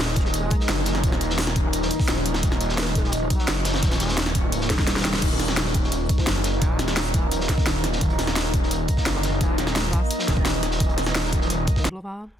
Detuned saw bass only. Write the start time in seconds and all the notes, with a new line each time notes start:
Already playing: D#1
0.69 F#1
1.04 D#1
2.08 D#1
2.43 D#1
3.48 F#1
3.83 D#1
4.44 D1
5.22 D#1
6.27 F#1
6.62 D#1
7.66 D#1
8.01 D#1
9.06 F#1
9.41 D#1
10.28 D#1
10.45 D#1
10.80 D#1
11.85 F#1